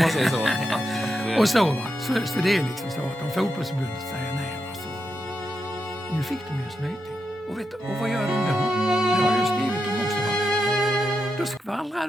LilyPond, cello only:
\new Staff \with { instrumentName = "Cello" } { \clef bass \time 4/4 \key fis \minor \tempo 4 = 62 a,2 b,4 cis4 | fis,1 | \key cis \minor cis4 a,4 gis,4 bis,4 | }